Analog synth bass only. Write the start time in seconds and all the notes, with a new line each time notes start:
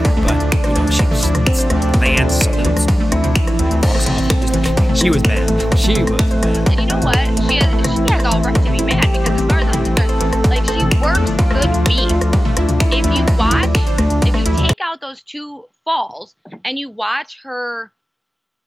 0.17 D2
0.28 D2
0.40 D2
0.76 D2
0.88 D2
1.23 D2
1.35 D2
1.70 D2
1.82 D2
2.06 D2
2.17 D2
2.29 D2
2.65 D2
2.77 D2
3.12 D2
3.24 D2
3.59 D2
3.71 D2
3.95 A1
4.07 A1
4.18 A1
4.54 A1
4.66 A1
5.01 A1
5.13 A1
5.48 A1
5.60 A1
5.84 A1
5.95 A1
6.07 A1
6.43 A1
6.55 A1
6.90 A1
7.02 A1
7.37 A1
7.49 A1
7.73 A1
7.84 A1
7.96 A1
8.32 A1
8.44 A1
8.79 A1
8.91 A1
9.26 A1
9.38 A1
9.62 A1
9.73 A1
9.85 A1
10.21 A1
10.33 A1
10.68 A1
10.80 A1
11.15 E2
11.27 G1
11.51 D2
11.62 D2
11.74 D2
12.10 D2
12.21 D2
12.57 D2
12.69 D2
13.04 D2
13.16 D2
13.40 D2
13.51 D2
13.63 D2
13.98 D2
14.10 D2
14.46 D2
14.58 D2